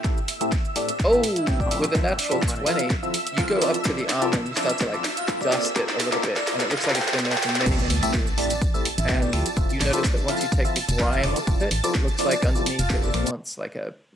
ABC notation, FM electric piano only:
X:1
M:4/4
L:1/16
Q:"Swing 16ths" 1/4=126
K:Dm
V:1 name="FM electric piano"
[A,,CEGAe] z2 [A,,CEGAe] z2 [A,,CEGAe] z2 [A,,CEGAe] z2 [A,,CEGAg]2 [F,CEGAe] z | [F,CEFAe] z2 [F,CEFAe] z2 [F,CEFAe] z2 [F,CEFAe] z2 [F,CEFAf]2 [F,CEFAd] z | [F,CEFAd] z2 [F,CEFAd] z2 [F,CEFAd] z2 [F,CEFAd] z2 [B,,CEFAe]2 [B,,CFABd] z | [B,,CFABd] z2 [B,,CFABd] z2 [B,,CFABd] z2 [B,,CFABd] [B,,CFABg] z2 [B,,CFABg]2 z |
[A,,CEGAe] z2 [A,,CEGAe] z2 [A,,CEGAe] z2 [A,,CEGAe] z2 [A,,CEGAg]2 [F,CEGAe] z | [F,CEFAe] z2 [F,CEFAe] z2 [F,CEFAe] z2 [F,CEFAe] z2 [F,CEFAf]2 [F,CEFAd] z | [F,CEFAd] z2 [F,CEFAd] z2 [F,CEFAd] z2 [F,CEFAd] z2 [B,,CEFAe]2 [B,,CFABd] z |]